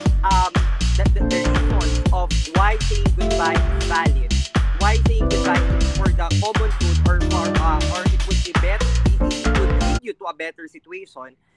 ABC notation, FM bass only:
X:1
M:4/4
L:1/16
Q:"Swing 16ths" 1/4=120
K:Bblyd
V:1 name="FM bass" clef=bass
z2 B,,, z3 B,,,2 z B,,, z B,,,4 z | F,,, z A,,, z3 F,,,4 z2 C,,2 F,,, z | z2 C,, z3 C,,2 z C,, G,,, z3 C,, G,,, | _E,, z G,, z3 E,,4 z2 B,,,2 E,, z |
z2 B,,, z3 B,,,2 z B,,, z B,,,4 z |]